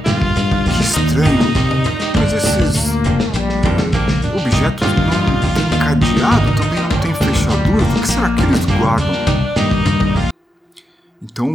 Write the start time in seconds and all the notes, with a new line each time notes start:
0.05 G2 A#3 F4 G4, muted clean electric guitar stroke, snare, closed hi-hat, high conga, shekere
0.21 muted clean electric guitar stroke, kick, shekere
0.36 G2 F4, closed hi-hat, shekere
0.51 D#4, kick
0.66 A#1 A#3 D#4 G4, open hi-hat, high conga, low conga, shekere
0.81 snare, shekere
0.94 D#2 D#4, muted clean electric guitar stroke, closed hi-hat, shekere
1.12 muted clean electric guitar stroke
1.23 A#2 A#3 D#4 G4, kick, closed hi-hat, low conga
1.40 snare, closed hi-hat, high conga, shekere
1.55 C3 A#3 D#4 F4 G4, kick, snare, closed hi-hat, shekere
1.70 D#4, muted clean electric guitar stroke, high conga
1.84 F4, muted clean electric guitar stroke, closed hi-hat, low conga, shekere
2.00 D#4 G4, snare, closed hi-hat, shekere
2.14 G1 F3 A#3 D4 F4, muted clean electric guitar stroke, kick, closed hi-hat, low conga, shekere
2.31 muted clean electric guitar stroke
2.44 D2 A#3 D4 G4, muted clean electric guitar stroke, snare, closed hi-hat, high conga, shekere
2.60 D4, kick, shekere
2.74 D2 A#3, closed hi-hat, shekere
2.91 muted clean electric guitar stroke
3.04 F1 F3 A#3 D4 F4 G4, closed hi-hat, high conga, low conga, shekere
3.20 snare, shekere
3.33 A#1 G3 G4, muted clean electric guitar stroke, closed hi-hat, shekere
3.49 muted clean electric guitar stroke, snare
3.63 F2 F3 A#3 D4 F4 G4, kick, snare, closed hi-hat
3.78 G4, snare, high conga, shekere
3.92 A#1 F3 A#3 D4 G4, kick, closed hi-hat, shekere
4.08 snare, high conga
4.22 D4, muted clean electric guitar stroke, closed hi-hat, low conga, shekere
4.38 A#3 D4 G4, shekere
4.52 C2 A#3 D#4 G4, kick, closed hi-hat, low conga, shekere
4.69 muted clean electric guitar stroke
4.82 G2 A#3 D4 D#4 F4 G4, snare, closed hi-hat, high conga, shekere
4.97 muted clean electric guitar stroke, kick, shekere
5.12 G2 F4, closed hi-hat, shekere
5.27 D#4, muted clean electric guitar stroke, kick
5.42 A#1 A#3 D#4 G4, open hi-hat, high conga, low conga, shekere
5.56 snare, shekere
5.71 D#2 D#4 F4, muted clean electric guitar stroke, closed hi-hat, shekere
5.88 muted clean electric guitar stroke
6.00 A#2 A#3 D4 D#4 G4, kick, closed hi-hat
6.16 snare, closed hi-hat, high conga, shekere
6.31 G#1 A#3 D4 D#4 F4 G4, kick, closed hi-hat, shekere
6.47 D#4, muted clean electric guitar stroke, high conga
6.61 F4, muted clean electric guitar stroke, closed hi-hat, low conga, shekere
6.76 A#3 D4 D#4 F4 G4, closed hi-hat, shekere
6.90 G1 F3 A#3 D4 F4 G4, kick, closed hi-hat, shekere
7.07 muted clean electric guitar stroke
7.20 D2 F3 G3 A#3 D4 G4, snare, closed hi-hat, high conga, shekere
7.36 D4, muted clean electric guitar stroke, kick, shekere
7.49 D2 G3, closed hi-hat, shekere
7.65 muted clean electric guitar stroke, kick
7.79 F1 F3 A#3 D4 F4 G4, open hi-hat, high conga, low conga, shekere
7.95 snare, shekere
8.08 A#1 A#3 G4, muted clean electric guitar stroke, closed hi-hat, shekere
8.25 muted clean electric guitar stroke
8.38 F2 F3 G3 A#3 D4 F4 G4, kick, snare, closed hi-hat
8.53 G4, snare, high conga, shekere
8.68 G2 F3 G3 A#3 D4 G4, kick, closed hi-hat, shekere
8.73 A#3
8.83 muted clean electric guitar stroke, high conga
8.98 D4, muted clean electric guitar stroke, closed hi-hat, high conga, low conga, shekere
9.13 F3 G3 A#3 D4 G4, shekere
9.27 C2 A#3 D#4 G4, kick, closed hi-hat, low conga, shekere
9.42 muted clean electric guitar stroke
9.56 G2 D#3 G3 A#3 D#4 G4 D5, snare, closed hi-hat, high conga, shekere
9.71 muted clean electric guitar stroke, kick, shekere
9.85 G2 F4, closed hi-hat, high conga, shekere
10.00 D#4, muted clean electric guitar stroke, kick
10.15 A#1 A#3 D#4 F4 G4, open hi-hat, high conga, low conga, shekere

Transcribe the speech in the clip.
Que estranho, mas esses uh, objetos não têm cadeado, também não têm fechaduras, o que será que eles guardam? Então